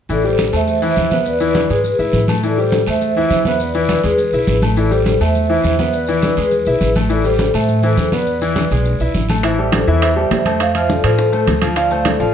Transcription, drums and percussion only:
0.09 high conga, long guiro, maracas
0.25 high conga
0.38 high conga, short guiro, maracas
0.53 high conga, short guiro, maracas
0.67 high conga, long guiro, maracas
0.82 high conga, maracas
0.96 high conga, short guiro, maracas
1.11 high conga, short guiro, maracas
1.25 high conga, long guiro, maracas
1.40 high conga, maracas
1.55 high conga, short guiro, maracas
1.69 high conga, short guiro, maracas
1.84 high conga, long guiro, maracas
1.99 high conga, maracas
2.13 high conga, short guiro, maracas
2.28 high conga, short guiro, maracas
2.43 high conga, long guiro, maracas
2.58 high conga
2.72 high conga, short guiro, maracas
2.86 high conga, short guiro, maracas
3.01 high conga, long guiro, maracas
3.16 high conga
3.31 high conga, short guiro, maracas
3.45 high conga, short guiro, maracas
3.60 high conga, long guiro, maracas
3.74 high conga, maracas
3.89 high conga, short guiro, maracas
4.03 high conga, short guiro, maracas
4.18 high conga, long guiro, maracas
4.33 high conga, maracas
4.47 high conga, short guiro, maracas
4.62 high conga, short guiro, maracas
4.76 high conga, long guiro, maracas
4.91 high conga, maracas
5.06 high conga, short guiro, maracas
5.20 high conga, short guiro, maracas
5.35 high conga, long guiro, maracas
5.50 high conga
5.64 high conga, short guiro, maracas
5.79 high conga, short guiro, maracas
5.93 high conga, long guiro, maracas
6.07 high conga, maracas
6.22 high conga, short guiro, maracas
6.36 high conga, short guiro, maracas
6.51 high conga, long guiro, maracas
6.66 high conga, maracas
6.81 high conga, short guiro, maracas
6.95 high conga, short guiro, maracas
7.09 high conga, long guiro, maracas
7.24 high conga, maracas
7.39 high conga, short guiro, maracas
7.54 high conga, short guiro, maracas
7.68 high conga, long guiro, maracas
7.83 high conga, maracas
7.97 high conga, short guiro, maracas
8.12 high conga, short guiro, maracas
8.27 high conga, long guiro, maracas
8.41 high conga, maracas
8.56 high conga, short guiro, maracas
8.71 high conga, short guiro, maracas
8.85 high conga, long guiro, maracas
9.00 high conga, maracas
9.14 high conga, short guiro, maracas
9.29 high conga, short guiro, maracas
9.43 high bongo, high conga, high timbale, maracas
9.58 high bongo, high conga
9.72 high bongo, high conga, high timbale, maracas
9.88 high bongo, high conga, maracas
10.02 high bongo, high conga, high timbale, maracas
10.17 high bongo, high conga
10.31 high bongo, low bongo, high conga, high timbale, low timbale, maracas
10.46 high conga, high timbale, maracas
10.60 high bongo, high conga, high timbale, maracas
10.75 high bongo, high conga, high timbale
10.89 high bongo, high conga, maracas
11.04 high bongo, high timbale, maracas
11.18 high bongo, high conga, maracas
11.32 high bongo, high conga, maracas
11.47 high bongo, low bongo, high conga, high timbale, maracas
11.62 high conga, high timbale, maracas
11.76 high bongo, high conga, high timbale, maracas
11.91 high bongo, high conga, maracas
12.05 high bongo, high conga, high timbale, maracas
12.20 high bongo, high conga, maracas

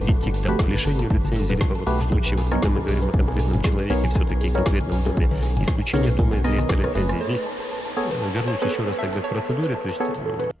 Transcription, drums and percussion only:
0.09 kick, high bongo
0.23 closed hi-hat
0.34 open hi-hat
0.48 closed hi-hat
0.59 kick, snare, high bongo
0.74 high conga
0.85 open hi-hat
0.99 closed hi-hat, high bongo
1.10 kick
1.25 high conga
1.36 open hi-hat
1.50 closed hi-hat, high bongo, low conga
1.61 kick, snare, high conga
1.75 closed hi-hat
1.87 open hi-hat, high bongo
2.01 open hi-hat, low conga
2.12 kick
2.26 closed hi-hat
2.37 open hi-hat, high bongo
2.52 cross-stick, closed hi-hat
2.62 kick, snare
2.76 high bongo, high conga
2.88 open hi-hat
3.02 closed hi-hat
3.14 kick
3.28 high bongo
3.39 open hi-hat
3.53 closed hi-hat, low conga
3.64 kick, snare, high bongo
3.79 closed hi-hat
3.90 open hi-hat
4.04 open hi-hat, low conga
4.16 kick, high bongo
4.30 closed hi-hat
4.41 open hi-hat
4.54 closed hi-hat, high bongo
4.66 kick, snare
4.81 high conga
4.92 open hi-hat
5.06 closed hi-hat, high bongo
5.17 kick
5.31 high conga
5.43 open hi-hat, high bongo
5.57 closed hi-hat, low conga
5.68 kick, snare, high conga
5.82 closed hi-hat
5.93 open hi-hat, high bongo
6.08 open hi-hat, low conga
6.19 kick
6.33 closed hi-hat, high bongo
6.44 cross-stick, open hi-hat
6.58 cross-stick, closed hi-hat, high conga
6.69 kick, cross-stick, snare
6.84 cross-stick, closed hi-hat, high bongo, high conga
6.95 open hi-hat
7.09 cross-stick, closed hi-hat
7.60 closed hi-hat
7.86 closed hi-hat
8.11 closed hi-hat
8.37 closed hi-hat
8.62 closed hi-hat
8.87 closed hi-hat
9.13 closed hi-hat
9.64 closed hi-hat
9.89 closed hi-hat
10.14 closed hi-hat
10.40 closed hi-hat

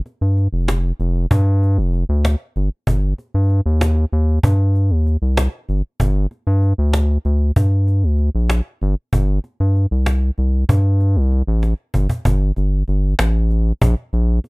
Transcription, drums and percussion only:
0.06 cajon slap
0.37 cajon slap
0.68 cajon slap
1.00 cajon slap
1.31 cajon bass
1.62 cajon slap
1.94 cajon slap
2.25 cajon slap
2.56 cajon slap
2.87 cajon bass
3.18 cajon slap
3.50 cajon slap
3.81 cajon slap
4.12 cajon slap
4.43 cajon bass
4.75 cajon slap
5.06 cajon slap
5.37 cajon slap
5.69 cajon slap
6.00 cajon bass
6.31 cajon slap
6.62 cajon slap
6.93 cajon slap
7.25 cajon slap
7.56 cajon bass
7.87 cajon slap
8.19 cajon slap
8.50 cajon slap
8.81 cajon slap
9.13 cajon bass
9.44 cajon slap
9.75 cajon slap
10.06 cajon slap
10.38 cajon slap
10.69 cajon bass
11.00 cajon slap
11.31 cajon slap
11.63 cajon slap
11.94 cajon bass
12.09 cajon bass
12.25 cajon bass
12.56 cajon slap
12.88 cajon slap
13.19 cajon slap
13.51 cajon slap
13.82 cajon bass
14.13 cajon slap
14.44 cajon slap

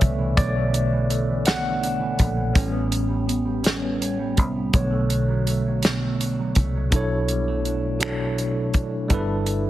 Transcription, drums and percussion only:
0.01 kick, closed hi-hat
0.37 kick, closed hi-hat
0.74 closed hi-hat
1.10 closed hi-hat
1.45 snare, closed hi-hat
1.83 closed hi-hat
2.19 kick, closed hi-hat
2.55 kick, closed hi-hat
2.92 closed hi-hat
3.29 closed hi-hat
3.64 snare, closed hi-hat
4.02 closed hi-hat
4.37 kick, closed hi-hat
4.73 kick, closed hi-hat
5.10 closed hi-hat
5.47 closed hi-hat
5.82 snare, closed hi-hat
6.20 closed hi-hat
6.55 kick, closed hi-hat
6.92 kick, closed hi-hat
7.28 closed hi-hat
7.65 closed hi-hat
8.00 finger snap, closed hi-hat
8.38 closed hi-hat
8.73 kick, closed hi-hat
9.10 kick, closed hi-hat
9.46 closed hi-hat

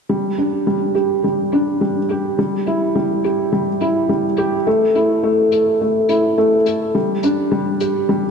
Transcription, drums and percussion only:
0.38 closed hi-hat
0.95 closed hi-hat
1.52 closed hi-hat
2.09 closed hi-hat
2.66 closed hi-hat
3.24 closed hi-hat
3.80 closed hi-hat
4.37 closed hi-hat
4.95 closed hi-hat
5.52 closed hi-hat
6.09 closed hi-hat
6.66 closed hi-hat
7.23 closed hi-hat
7.80 closed hi-hat

